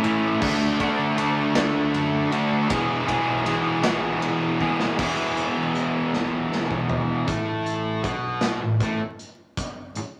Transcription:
0.03 picked electric bass A2, distorted electric guitar A2 E3 A3 C#4 E4, ride
0.41 picked electric bass D2, distorted electric guitar D3 A3 D4 F#4, kick, crash
0.80 distorted electric guitar D3 A3 D4 F#4, kick, ride
0.99 picked electric bass D3
1.17 distorted electric guitar D3 A3 D4 F#4, ride
1.55 distorted electric guitar D3 A3 D4 F#4, picked electric bass D3, snare, ride
1.94 picked electric bass F#2, ride
2.31 distorted electric guitar D3 A3 D4 F#4, ride
2.52 picked electric bass D2
2.68 distorted electric guitar E2 B2 E3 G#3 B3 G#4, picked electric bass E2, kick, ride
3.06 distorted electric guitar E2 B2 E3 G#3 B3 G#4, kick, ride
3.28 picked electric bass B1
3.45 distorted electric guitar E2 B2 E3 G#3 B3 G#4, ride
3.82 picked electric bass B1, distorted electric guitar E2 B2 E3 G#3 B3 G#4, snare, ride
4.22 ride
4.60 distorted electric guitar E2 B2 E3 G#3 B3 G#4, picked electric bass E3, kick
4.80 snare
4.98 distorted electric guitar E2 B2 E3 G#3 B3 E4 G#4, picked electric bass E2, kick, crash
5.37 closed hi-hat
5.57 picked electric bass E3
5.75 closed hi-hat
6.13 picked electric bass B1, snare
6.52 snare
6.71 picked electric bass B1, kick
6.89 floor tom
7.27 picked electric bass A1, distorted electric guitar A2 A3, kick, closed hi-hat
7.66 closed hi-hat
8.04 picked electric bass B1, distorted electric guitar B2 B3, kick, closed hi-hat
8.41 snare, closed hi-hat
8.61 picked electric bass A1, distorted electric guitar A2
8.80 picked electric bass A1, distorted electric guitar A2 A3, kick, closed hi-hat
9.19 closed hi-hat
9.57 kick, closed hi-hat
9.94 muted picked electric bass stroke, muted distorted electric guitar stroke, closed hi-hat

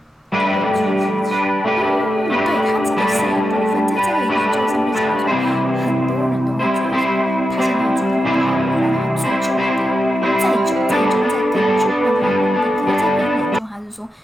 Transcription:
0.32 clean electric guitar G3 A3 D4 G4 B4
1.31 clean electric guitar D4 G4 B4
1.64 clean electric guitar A3 D4 G4 B4
2.30 clean electric guitar A3 D4 G4 B4
2.96 clean electric guitar G3 A3 D4 G4 B4
3.96 clean electric guitar D4 G4 B4
4.29 clean electric guitar A3 D4 G4 B4
4.95 clean electric guitar A3 D4 G4 B4
5.27 clean electric guitar E3 G3 C4 E4 C5
5.33 clean electric guitar C3
6.59 clean electric guitar G3 C4 E4 C5
6.92 clean electric guitar G3 C4 E4 C5
7.58 clean electric guitar G3 C4 E4 C5
8.25 clean electric guitar C3 E3 G3 C4 E4 C5
9.24 clean electric guitar G3 C4 E4 C5
9.57 clean electric guitar G3 C4 E4 C5
10.22 clean electric guitar G3 C4 E4 C5, soft synth lead G4, synth bell C6 G6
10.42 synth bell E6
10.56 synth bell G5 C6
10.76 synth bell C5 G5
10.89 clean electric guitar G3 B3 D4 A4, soft synth lead A4
11.22 clean electric guitar B3 D4 A4
11.55 clean electric guitar G3 B3 D4 A4, soft synth lead A4
11.87 clean electric guitar B3 D4 A4, soft synth lead B4
12.22 clean electric guitar G3 B3 D4 A4, soft synth lead B4
12.54 clean electric guitar B3 D4 A4
12.87 clean electric guitar G3 B3 D4 A4, soft synth lead D5
13.19 clean electric guitar B3 D4 A4
13.52 clean electric guitar G3 B3 D4 A4

